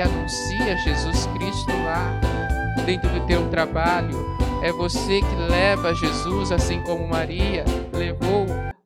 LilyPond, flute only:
\new Staff \with { instrumentName = "Flute" } { \time 4/4 \key g \mixolydian \tempo 4 = 110 a''2 b''4 a''8 g''8~ | g''2~ g''8 r4 b''8~ | b''4 b''4 c'''8 d'''4 b''8 | a''4 r2 r8 g''8 | }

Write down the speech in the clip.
anuncia Jesus Cristo lá, dentro do teu trabalho. É você que leva Jesus, assim como Maria levou